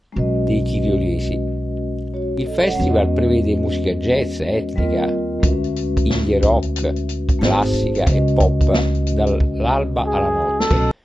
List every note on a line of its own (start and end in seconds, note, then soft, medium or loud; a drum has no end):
0.12 2.76 B1 medium
0.12 2.74 G#3 medium
0.12 2.75 C#4 soft
0.12 2.10 F#4 medium
0.17 2.11 B4 medium
0.17 2.11 D#5 medium
2.14 2.46 F#4 soft
2.14 2.45 C#5 medium
2.46 2.67 A4 soft
2.46 2.66 D#5 medium
2.67 2.81 C#5 soft
2.67 2.99 F#5 medium
2.75 4.71 G#3 medium
2.75 4.72 C#4 medium
2.75 4.73 F#4 medium
2.79 4.73 E2 medium
2.79 4.74 B4 medium
2.79 2.89 C#5 medium
2.89 4.78 D#5 medium
4.76 5.40 D#2 medium
4.76 5.43 G3 medium
4.76 5.43 C4 medium
4.76 5.43 F4 medium
4.76 5.44 A#4 medium
4.76 5.44 D#5 medium
5.40 7.37 D2 medium
5.40 7.36 G#3 medium
5.40 7.37 C#4 medium
5.40 7.37 F#4 medium
5.40 kick loud
5.40 closed hi-hat medium
5.45 7.38 B4 medium
5.45 7.39 E5 medium
5.64 closed hi-hat soft
5.76 closed hi-hat medium
5.97 kick medium
5.97 closed hi-hat soft
6.10 snare medium
6.42 kick medium
6.42 closed hi-hat medium
6.62 closed hi-hat soft
6.76 closed hi-hat medium
6.96 closed hi-hat soft
7.09 closed hi-hat medium
7.29 kick medium
7.29 closed hi-hat soft
7.39 8.04 G#1 medium
7.39 8.06 A3 medium
7.39 8.07 D#4 medium
7.39 8.06 F#4 medium
7.39 8.08 G#4 medium
7.39 8.08 C5 medium
7.39 snare loud
7.62 closed hi-hat soft
7.73 closed hi-hat medium
7.95 closed hi-hat soft
8.04 10.67 C#2 medium
8.04 10.65 G#3 medium
8.04 10.66 C#4 medium
8.04 10.67 F#4 medium
8.04 kick loud
8.04 closed hi-hat medium
8.09 10.68 B4 medium
8.09 10.69 D#5 medium
8.28 closed hi-hat soft
8.40 kick medium
8.40 closed hi-hat medium
8.61 kick medium
8.61 closed hi-hat soft
8.74 snare medium
8.95 closed hi-hat soft
9.07 closed hi-hat medium
9.27 closed hi-hat soft
9.40 kick medium
10.06 10.61 G#4 medium
10.60 10.91 A4 medium
10.60 snare medium
10.70 10.91 B1 medium
10.70 10.91 A3 medium
10.70 10.91 C#4 medium
10.70 10.91 F#4 medium
10.70 10.91 B4 medium
10.70 10.80 C#5 medium
10.70 kick loud
10.70 crash medium
10.79 10.91 D#5 medium